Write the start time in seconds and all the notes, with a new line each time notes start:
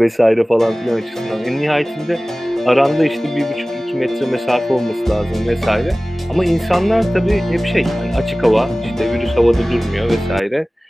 0.59 F2 C3 F3 A3 C4 F4
0.87 F3 A3 C4 F4
1.01 F3 A3 C4 F4
1.15 F2 C3 F3 A3 C4 F4
1.29 F3 A3 C4 F4
1.44 F3 A3 C4 F4
1.85 F3 A3 C4 F4
1.99 F3 A3 C4 F4
2.14 F3 A3 C4 F4
2.28 F2 C3 F3 A3 C4 F4
2.56 F3 A#3 D4 F4
2.84 A#2 F3 A#3 D4 F4
3.12 F3 A#3 D4 F4
3.24 A#3 D4 F4
3.39 A#2 F3 A#3 D4 F4
3.53 A#3 D4 F4
3.66 F3 A#3 D4 F4
4.08 A#3 D4 F4
4.22 F3 A#3 D4 F4
4.35 A#3 D4 F4
4.48 A#2 F3 A#3 D4 F4
4.77 F3 A#3 D4 F4
5.05 F1 F2 C3 F3 A3 C4 F4, kick, closed hi-hat
5.33 F3 A3 C4 F4, closed hi-hat
5.48 F3 A3 C4 F4
5.61 F2 C3 F3 A3 C4 F4, cross-stick, closed hi-hat
5.75 F3 A3 C4 F4
5.90 F3 A3 C4 F4, kick, closed hi-hat
6.19 closed hi-hat
6.33 F3 A3 C4 F4
6.45 F3 A3 C4 F4, closed hi-hat
6.59 F3 A3 C4 F4
6.73 F2 C3 F3 A3 C4 F4, cross-stick, closed hi-hat
7.01 A#1 F3 A#3 D4 F4, closed hi-hat
7.28 A#2 F3 A#3 D4 F4, kick, closed hi-hat
7.57 F3 A#3 D4 F4, closed hi-hat
7.70 A#3 D4 F4
7.83 A#2 F3 A#3 D4 F4, snare, closed hi-hat
7.98 A#3 D4 F4
8.11 F3 A#3 D4 F4, kick, closed hi-hat
8.43 snare
8.55 A#3 D4 F4, snare
8.68 F3 A#3 D4 F4, high tom
8.83 A#3 D4 F4, high tom
8.97 A#2 F3 A#3 D4 F4, mid tom
9.12 mid tom
9.25 F3 A#3 D4 F4, floor tom
9.40 floor tom
9.53 F1 F2 C3 F3 A3 C4 F4, kick, crash
9.81 F3 A3 C4 F4, closed hi-hat
10.09 F2 C3 F3 A3 C4 F4 A4, snare, closed hi-hat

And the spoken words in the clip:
vesaire falan filan açısından. En nihayetinde aranda işte bir buçuk iki metre mesafe olması lazım vesaire. Ama insanlar tabii hep şey hani açık hava işte virüs havada durmuyor vesaire